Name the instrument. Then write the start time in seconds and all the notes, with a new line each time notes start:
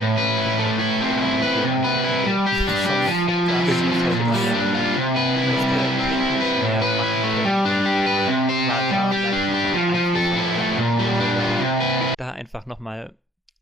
overdriven electric guitar
Already playing: A2
0.18 B4
0.38 E4
0.59 A3
0.79 E4
1.01 C4
1.21 E4
1.42 B4
1.63 C3
1.84 B4
2.04 E4
2.26 G3
2.46 G4
2.67 D4
2.86 G4
3.07 F3
3.28 F3
3.48 E4
3.70 C4
3.92 F3
4.12 A#2
4.34 G3
4.54 D4
4.74 F4
4.96 C3
5.16 B4
5.36 E4
5.56 G3
5.78 E4
5.99 C4
6.20 E4
6.41 B4
6.62 A2
6.82 B4
7.03 E4
7.24 A3
7.45 G3
7.65 D4
7.86 G4
8.06 B4
8.28 C3
8.49 C5
8.70 G4
8.91 G3
9.12 G4
9.33 D4
9.54 G4
9.74 F3
9.94 F3
10.15 A4
10.36 E4
10.58 A3
10.78 A#2
10.99 G3
11.20 D4
11.40 F4
11.60 C3
11.80 B4
12.01 E4